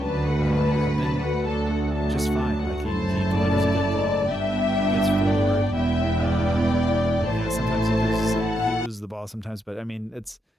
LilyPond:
<<
  \new Staff \with { instrumentName = "Violin section" } { \time 6/8 \key d \major \tempo 4. = 42 a''16 fis''16 a''16 fis''16 a''16 fis''16 a''16 fis''16 a''16 fis''16 a''16 fis''16 | \key g \major a''4. g''4. | g''4. a''4. | }
  \new Staff \with { instrumentName = "Violin section" } { \time 6/8 \key d \major b'4. a'8 r4 | \key g \major c''8 d''4 e''4 d''8 | e''8 d''4 c''4 fis''8 | }
  \new Staff \with { instrumentName = "Viola section" } { \time 6/8 \key d \major <fis d'>16 <a fis'>16 <fis d'>16 <a fis'>16 <fis d'>16 <a fis'>16 <fis d'>16 <a fis'>16 <fis d'>16 <a fis'>16 <fis d'>16 <a fis'>16 | \key g \major <a e'>4. <b d'>4. | <b e'>4. <a e'>4. | }
  \new Staff \with { instrumentName = "Cello section" } { \clef bass \time 6/8 \key d \major d,4. d,4. | \key g \major fis,4. g,4. | e,4. a,4. | }
  \new Staff \with { instrumentName = "Double bass section" } { \clef bass \time 6/8 \key d \major d,4. d,4. | \key g \major fis,,4. g,,4. | e,,4. a,,4. | }
>>